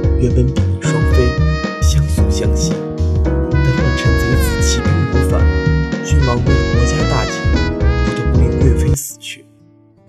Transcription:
Already playing: grand piano F#3 C#4 E4 A#4
0.04 fingered electric bass F#1, kick, closed hi-hat, cowbell
0.30 kick, closed hi-hat
0.48 muted fingered electric bass stroke, closed hi-hat
0.57 fingered electric bass F#2, snare, clap, closed hi-hat, cowbell
0.83 fingered electric bass D#3, grand piano F#3 C#4 D#4 A#4, muted trumpet C#5, open hi-hat
1.01 kick, closed hi-hat
1.11 fingered electric bass D#2, muted trumpet D#5, kick, closed hi-hat, cowbell
1.37 fingered electric bass D#3, muted trumpet D#5, kick, closed hi-hat
1.55 closed hi-hat
1.64 snare, clap, closed hi-hat, cowbell
1.82 fingered electric bass D#2, kick
1.91 fingered electric bass D2, closed hi-hat
2.08 fingered electric bass D#2, closed hi-hat
2.17 fingered electric bass E2, analog synth pad D#3 G#3 A#3 F#4, grand piano G#3 D#4 F#4 A#4, kick, closed hi-hat, cowbell
2.44 muted fingered electric bass stroke, kick, closed hi-hat
2.62 fingered electric bass E3, closed hi-hat
2.71 snare, clap, closed hi-hat, cowbell
2.90 muted fingered electric bass stroke
2.98 fingered electric bass E2, open hi-hat
3.15 kick, closed hi-hat
3.25 fingered electric bass C#2, analog synth pad E3 B3 D#5, grand piano F#3 D#4 E4 B4, closed hi-hat, cowbell
3.51 fingered electric bass C#3, muted trumpet B4, kick, closed hi-hat
3.69 closed hi-hat
3.78 fingered electric bass C#2, muted trumpet C#5, snare, clap, closed hi-hat, cowbell
4.05 fingered electric bass F#1, grand piano F#3 C#4 E4 A#4, analog synth pad A#3 C#4, kick, closed hi-hat
4.23 closed hi-hat
4.32 fingered electric bass F#1, muted trumpet A#4, kick, closed hi-hat, cowbell
4.59 kick, closed hi-hat
4.76 muted trumpet G#4, muted fingered electric bass stroke, closed hi-hat
4.85 fingered electric bass F#2, snare, clap, closed hi-hat, cowbell
5.12 fingered electric bass D#2, analog synth pad D#3, grand piano F#3 C#4 D#4 A#4, muted trumpet G#4, open hi-hat
5.30 muted trumpet A#4, kick, closed hi-hat
5.39 fingered electric bass D#2, kick, closed hi-hat, cowbell
5.66 fingered electric bass D#3, kick, closed hi-hat
5.84 closed hi-hat
5.93 snare, clap, closed hi-hat, cowbell
6.10 fingered electric bass D#2, kick
6.20 fingered electric bass E1, muted trumpet B4, open hi-hat
6.37 fingered electric bass F1, snare, closed hi-hat
6.46 fingered electric bass F#1, analog synth pad E3 A#3 C#4 F#4, grand piano F#3 C#4 E4 A#4, muted trumpet C#5, kick, closed hi-hat, crash, tambourine, cowbell
6.73 muted trumpet D#5, kick, closed hi-hat, tambourine
6.91 muted fingered electric bass stroke, closed hi-hat
7.00 fingered electric bass A#1, muted trumpet E5, snare, clap, closed hi-hat, tambourine, cowbell
7.27 muted trumpet C#5, open hi-hat, tambourine
7.44 fingered electric bass F#1, kick, closed hi-hat
7.53 fingered electric bass E1, analog synth pad E3 G#3 B3 D#4, grand piano E3 B3 D#4 G#4, muted trumpet B4, closed hi-hat, tambourine, cowbell
7.80 fingered electric bass B1, muted trumpet G#4, kick, closed hi-hat, cowbell
7.98 closed hi-hat
8.07 snare, clap, closed hi-hat, tambourine, cowbell
8.25 fingered electric bass C#2
8.33 fingered electric bass D#2, grand piano F#3 B3 D#4 G#4, analog synth pad F#4 A#4, kick, closed hi-hat, tambourine
8.42 grand piano A#4
8.52 fingered electric bass D2, closed hi-hat
8.61 fingered electric bass D#2, kick, closed hi-hat, tambourine, cowbell
8.88 kick, closed hi-hat, tambourine

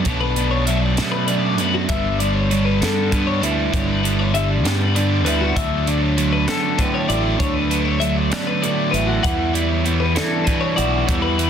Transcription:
Already playing: clean electric guitar A3
0.05 fingered electric bass B1, clean electric guitar B2 C#5, overdriven electric guitar B2 F#3 B3 D4, kick, closed hi-hat
0.21 clean electric guitar B4
0.36 overdriven electric guitar B2 F#3 B3 D4, closed hi-hat
0.51 clean electric guitar C#5
0.65 overdriven electric guitar B2 F#3 B3 D4, clean electric guitar F#3 E5, closed hi-hat
0.81 clean electric guitar D5
0.97 fingered electric bass B2, overdriven electric guitar B2 F#3 B3 D4, snare, closed hi-hat
1.01 clean electric guitar A3
1.12 clean electric guitar B4
1.27 clean electric guitar F#2 D5, overdriven electric guitar B2 F#3 B3 D4, closed hi-hat
1.58 fingered electric bass F#2, overdriven electric guitar B2 F#3 B3 D4, clean electric guitar B4, closed hi-hat
1.74 clean electric guitar F#4
1.89 fingered electric bass G1, clean electric guitar G2 E5, overdriven electric guitar D3 G3 B3 D4, kick, closed hi-hat
2.19 overdriven electric guitar D3 G3 B3 D4, clean electric guitar D5, closed hi-hat
2.35 clean electric guitar C#5
2.50 overdriven electric guitar D3 G3 B3 D4, clean electric guitar G3, closed hi-hat
2.65 clean electric guitar B4
2.81 fingered electric bass G2, overdriven electric guitar D3 G3 B3 D4, clean electric guitar B3 A4, snare, closed hi-hat
3.12 overdriven electric guitar D3 G3 B3 D4, clean electric guitar D3 B4, kick, closed hi-hat
3.27 clean electric guitar C#5
3.41 fingered electric bass D2, overdriven electric guitar D3 G3 B3 D4, clean electric guitar E4 D5, closed hi-hat
3.72 fingered electric bass G1, clean electric guitar G2 C#5, overdriven electric guitar D3 G3 B3 D4, kick, closed hi-hat
3.88 clean electric guitar B4
4.03 overdriven electric guitar D3 G3 B3 D4, closed hi-hat
4.19 clean electric guitar C#5
4.34 overdriven electric guitar D3 G3 B3 D4, clean electric guitar G3 E5, closed hi-hat
4.50 clean electric guitar D5
4.64 fingered electric bass G2, overdriven electric guitar D3 G3 B3 D4, clean electric guitar B3, snare, closed hi-hat
4.80 clean electric guitar B4
4.95 overdriven electric guitar D3 G3 B3 D4, clean electric guitar D3 D5, closed hi-hat
5.25 fingered electric bass D2, overdriven electric guitar D3 G3 B3 D4, clean electric guitar E4 B4, closed hi-hat
5.41 clean electric guitar F#4
5.56 fingered electric bass D2, clean electric guitar D3 E5, overdriven electric guitar D3 F#3 A3 D4, kick, closed hi-hat
5.87 overdriven electric guitar D3 F#3 A3 D4, clean electric guitar D5, closed hi-hat
6.02 clean electric guitar C#5
6.17 overdriven electric guitar D3 F#3 A3 D4, clean electric guitar F#3, closed hi-hat
6.33 clean electric guitar B4
6.47 fingered electric bass D3, overdriven electric guitar D3 F#3 A3 D4, clean electric guitar B3 A4, snare, closed hi-hat
6.78 clean electric guitar A2 B4, overdriven electric guitar D3 F#3 A3 D4, kick, closed hi-hat
6.94 clean electric guitar C#5
7.08 fingered electric bass A1, overdriven electric guitar D3 F#3 A3 D4, clean electric guitar E4 D5, closed hi-hat
7.38 fingered electric bass D2, clean electric guitar D3 C#5, overdriven electric guitar D3 F#3 A3 D4, kick, closed hi-hat
7.54 clean electric guitar B4
7.70 overdriven electric guitar D3 F#3 A3 D4, closed hi-hat
7.85 clean electric guitar C#5
8.00 overdriven electric guitar D3 F#3 A3 D4, clean electric guitar F#3 E5, closed hi-hat
8.17 clean electric guitar D5
8.31 overdriven electric guitar D3 F#3 A3 D4, fingered electric bass D3, clean electric guitar B3, snare, closed hi-hat
8.47 clean electric guitar B4
8.62 clean electric guitar A2 D5, overdriven electric guitar D3 F#3 A3 D4, closed hi-hat
8.91 fingered electric bass A1, overdriven electric guitar D3 F#3 A3 D4, clean electric guitar E4 B4, closed hi-hat
9.07 clean electric guitar F#4
9.22 fingered electric bass E2, overdriven electric guitar E3 G3 B3 E4, clean electric guitar E3 F#5, kick, closed hi-hat
9.53 overdriven electric guitar E3 G3 B3 E4, clean electric guitar D5, closed hi-hat
9.70 clean electric guitar C#5
9.84 overdriven electric guitar E3 G3 B3 E4, clean electric guitar B3, closed hi-hat
10.00 clean electric guitar B4
10.15 overdriven electric guitar E3 G3 B3 E4, fingered electric bass E3, clean electric guitar D4 A4, snare, closed hi-hat
10.45 clean electric guitar B2 B4, overdriven electric guitar E3 G3 B3 E4, kick, closed hi-hat
10.61 clean electric guitar C#5
10.76 fingered electric bass B1, overdriven electric guitar E3 G3 B3 E4, clean electric guitar F#4 D5, closed hi-hat
11.07 fingered electric bass E2, overdriven electric guitar E3 G3 B3 E4, clean electric guitar E3 C#5, kick, closed hi-hat
11.22 clean electric guitar B4
11.38 overdriven electric guitar E3 G3 B3 E4, closed hi-hat

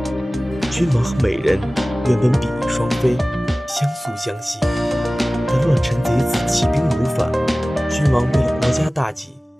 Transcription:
Already playing: fingered electric bass C2, string machine C3 D#3 G3 G4 D5, tine electric piano G3 D4 D#4 C5
0.05 clean electric guitar C4, closed hi-hat
0.20 muted clean electric guitar stroke
0.34 fingered electric bass C2, clean electric guitar C4, closed hi-hat
0.62 fingered electric bass C2, snare, clap, closed hi-hat
0.77 clean electric guitar A#3
0.91 fingered electric bass C2, muted clean electric guitar stroke, closed hi-hat
1.05 clean electric guitar G3
1.20 muted clean electric guitar stroke, kick, closed hi-hat
1.47 fingered electric bass C2, clean electric guitar C4, clap, closed hi-hat
1.63 clean electric guitar A#3
1.76 fingered electric bass C2, tine electric piano G3 D4 D#4 C5, muted clean electric guitar stroke, snare, clap, closed hi-hat
1.91 clean electric guitar G3
2.05 fingered electric bass G#1, clean electric guitar C4, grand piano G#4, closed hi-hat
2.33 fingered electric bass A#1, string machine A#2 D3 F3 F4, tine electric piano A#3 D4 F4 D5, clean electric guitar A#3, grand piano A#4, kick, closed hi-hat
2.48 muted clean electric guitar stroke
2.62 fingered electric bass A#1, clean electric guitar A#3, grand piano C5, closed hi-hat
2.91 fingered electric bass A#1, snare, clap, closed hi-hat
3.05 clean electric guitar G3
3.19 fingered electric bass A#1, grand piano D5, muted clean electric guitar stroke, kick, closed hi-hat
3.34 clean electric guitar F3
3.48 kick, snare
3.69 grand piano G5
3.77 grand piano F5
4.05 grand piano F5
4.62 fingered electric bass A#1, string machine A#2 D3 F3 D4 F4, tine electric piano A#3 D4 F4 D5, clean electric guitar A#3, analog polysynth D4 F4 A#4, grand piano D5, kick, closed hi-hat, crash
4.77 muted clean electric guitar stroke, closed hi-hat
4.91 fingered electric bass A#1, clean electric guitar C4, closed hi-hat
5.05 grand piano A#4, closed hi-hat
5.20 fingered electric bass A#1, snare, clap, closed hi-hat, tambourine
5.34 clean electric guitar A#3, closed hi-hat
5.48 fingered electric bass A#1, grand piano C5, muted clean electric guitar stroke, closed hi-hat
5.62 clean electric guitar G3, closed hi-hat
5.77 fingered electric bass A#1, muted clean electric guitar stroke, kick, closed hi-hat
5.91 closed hi-hat
6.05 fingered electric bass D2, tine electric piano A#3 D4 F4 D5, clean electric guitar C4, grand piano F5, closed hi-hat
6.19 clean electric guitar A#3, closed hi-hat
6.34 fingered electric bass A#1, grand piano F5, muted clean electric guitar stroke, snare, clap, closed hi-hat, tambourine
6.48 clean electric guitar G3, closed hi-hat
6.62 fingered electric bass D#2, string machine D#3 G3 D#4 G4, tine electric piano A#3 D#4 G4 D#5, analog polysynth A#3 D#4 G4, clean electric guitar A#3, kick, closed hi-hat
6.77 closed hi-hat
6.91 clean electric guitar D#4, grand piano D#5, closed hi-hat
7.05 muted clean electric guitar stroke, closed hi-hat
7.19 fingered electric bass D#2, clean electric guitar C4, closed hi-hat
7.34 grand piano C5, closed hi-hat
7.48 fingered electric bass D#2, snare, clap, closed hi-hat, tambourine
7.63 clean electric guitar A#3, closed hi-hat
7.76 fingered electric bass D#2, grand piano D5, muted clean electric guitar stroke, closed hi-hat
7.91 clean electric guitar G3, closed hi-hat
8.05 fingered electric bass D#2, muted clean electric guitar stroke, kick, closed hi-hat
8.20 closed hi-hat
8.33 fingered electric bass D#2, tine electric piano A#3 D#4 G4 D#5, clean electric guitar A#3, grand piano D#5, kick, closed hi-hat
8.48 clean electric guitar G3, closed hi-hat
8.62 fingered electric bass D#2, grand piano D#5, snare, clap, closed hi-hat, tambourine
8.77 clean electric guitar F3, closed hi-hat

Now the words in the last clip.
君王和美人原本比翼双飞，相诉相惜，但乱臣贼子起兵谋反，君王为了国家大计，